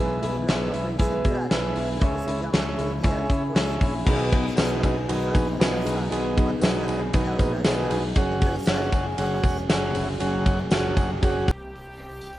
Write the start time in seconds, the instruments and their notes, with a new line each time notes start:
Already playing: picked electric bass B1, steel-string acoustic guitar B2 E3 G#3, clean electric guitar B3, transistor combo organ G#4 B4
0.00 steel-string acoustic guitar B3 E4 G#4, transistor combo organ E5
0.22 picked electric bass B1, steel-string acoustic guitar G#3 B3 E4 G#4, closed hi-hat
0.47 picked electric bass B1, steel-string acoustic guitar G#3 B3 E4 G#4, transistor combo organ G#4 B4 E5, snare, closed hi-hat
0.73 picked electric bass B1, steel-string acoustic guitar G#3 B3 E4 G#4, closed hi-hat
0.98 picked electric bass B1, steel-string acoustic guitar B2 E3 G#3 B3 E4 G#4, transistor combo organ G#4 B4 E5, kick, closed hi-hat
1.24 picked electric bass B2, steel-string acoustic guitar G#3 B3 E4 G#4, kick, closed hi-hat
1.50 picked electric bass B1, steel-string acoustic guitar G#3 B3 E4 G#4, transistor combo organ G#4 B4 E5, snare, closed hi-hat
1.75 picked electric bass B1, steel-string acoustic guitar G#3 B3 E4 G#4, open hi-hat
2.01 picked electric bass C#2, steel-string acoustic guitar C#3 G#3 C#4 E4 G#4, transistor combo organ G#4 C#5 E5, kick, closed hi-hat
2.26 picked electric bass C#2, steel-string acoustic guitar C#4 E4 G#4, closed hi-hat
2.52 picked electric bass C#2, steel-string acoustic guitar G#3 C#4 E4 G#4, transistor combo organ G#4 C#5 E5, snare, closed hi-hat
2.78 picked electric bass C#2, steel-string acoustic guitar C#4 E4 G#4, closed hi-hat
3.02 picked electric bass C#2, steel-string acoustic guitar C#3 G#3 C#4 E4 G#4, transistor combo organ G#4 C#5 E5, kick, closed hi-hat
3.28 picked electric bass C#3, steel-string acoustic guitar C#4 E4 G#4, kick, closed hi-hat
3.54 picked electric bass C#2, steel-string acoustic guitar G#3 C#4 E4 G#4, transistor combo organ G#4 C#5 E5, snare, closed hi-hat
3.81 picked electric bass A#1, steel-string acoustic guitar C#4 E4 G#4, kick, open hi-hat
4.05 picked electric bass B1, steel-string acoustic guitar B2 D#3 F#3 B3 D#4 G#4, transistor combo organ F#4 G#4 B4 D#5, kick, crash, tambourine
4.32 steel-string acoustic guitar F#3 B3 D#4 G#4, kick, ride
4.56 picked electric bass B1, steel-string acoustic guitar F#3 B3 D#4, transistor combo organ F#4 G#4 B4 D#5, snare, ride, tambourine
4.61 steel-string acoustic guitar G#4
4.83 picked electric bass B1, steel-string acoustic guitar F#3 B3 D#4 G#4, kick, ride, tambourine
5.08 picked electric bass B1, steel-string acoustic guitar B2 D#3 F#3 B3 D#4 G#4, transistor combo organ F#4 G#4 B4 D#5, ride, tambourine
5.33 picked electric bass A#1, steel-string acoustic guitar F#3 B3 D#4 G#4, kick, ride, tambourine
5.59 picked electric bass B1, steel-string acoustic guitar F#3 B3 D#4 G#4, transistor combo organ F#4 G#4 B4 D#5, snare, ride, tambourine
5.85 picked electric bass B1, steel-string acoustic guitar F#3 B3 D#4 G#4, open hi-hat, ride, tambourine
6.10 picked electric bass B1, steel-string acoustic guitar B2 D#3 F#3 B3 D#4 G#4, transistor combo organ F#4 G#4 B4 D#5, hi-hat pedal, ride
6.36 steel-string acoustic guitar F#3 B3 D#4 G#4, kick, ride, tambourine
6.60 picked electric bass B1, steel-string acoustic guitar F#3 B3 D#4 G#4, transistor combo organ F#4 G#4 B4 D#5, snare, ride, tambourine
6.87 picked electric bass B1, steel-string acoustic guitar F#3 B3 D#4 G#4, ride, tambourine
7.13 picked electric bass B1, steel-string acoustic guitar B2 D#3 F#3 B3 D#4 G#4, transistor combo organ F#4 G#4 B4 D#5, kick, ride, tambourine
7.38 picked electric bass A#1, steel-string acoustic guitar F#3 B3 D#4 G#4, kick, ride, tambourine
7.64 picked electric bass B1, steel-string acoustic guitar F#3 B3 D#4 G#4, transistor combo organ F#4 G#4 B4 D#5, snare, ride, tambourine
7.89 picked electric bass B1, steel-string acoustic guitar F#3 B3 D#4 G#4, open hi-hat, ride, tambourine
8.15 picked electric bass F#1, steel-string acoustic guitar F#3 C#4 F#4 G#4, transistor combo organ F#4 G#4 C#5 F#5, kick, hi-hat pedal, ride, tambourine
8.41 steel-string acoustic guitar C#4 F#4 G#4, kick, ride, tambourine
8.66 picked electric bass F#1, steel-string acoustic guitar F#3 C#4 F#4 G#4, transistor combo organ F#4 G#4 C#5 F#5, snare, ride, tambourine
8.92 picked electric bass F#1, steel-string acoustic guitar C#4 F#4 G#4, kick, ride, tambourine
9.17 picked electric bass F#1, steel-string acoustic guitar F#3 C#4 F#4 G#4, transistor combo organ F#4 G#4 C#5 F#5, ride, tambourine
9.42 picked electric bass E1, steel-string acoustic guitar C#4 F#4 G#4, kick, ride, tambourine
9.69 picked electric bass F#1, steel-string acoustic guitar F#3 C#4 F#4 G#4, transistor combo organ F#4 G#4 C#5 F#5, snare, ride, tambourine
9.94 picked electric bass F#1, steel-string acoustic guitar C#4 F#4 G#4, clean electric guitar E4, open hi-hat, ride, tambourine
10.07 clean electric guitar F#4
10.19 picked electric bass F#1, steel-string acoustic guitar F#3 C#4 F#4 G#4, transistor combo organ F#4 G#4 C#5 F#5, hi-hat pedal, ride, tambourine
10.46 steel-string acoustic guitar C#4 F#4 G#4, kick, ride, tambourine
10.71 picked electric bass F#1, steel-string acoustic guitar F#3 C#4 F#4 G#4, transistor combo organ F#4 G#4 C#5 F#5, snare, ride, tambourine
10.97 picked electric bass F#1, steel-string acoustic guitar C#4 G#4, kick, ride, tambourine
11.21 picked electric bass F#1, steel-string acoustic guitar F#3 C#4 F#4 G#4, transistor combo organ F#4 G#4 C#5 F#5, kick, ride, tambourine
11.47 picked electric bass E1, clean electric guitar C#4, steel-string acoustic guitar G#4, kick, ride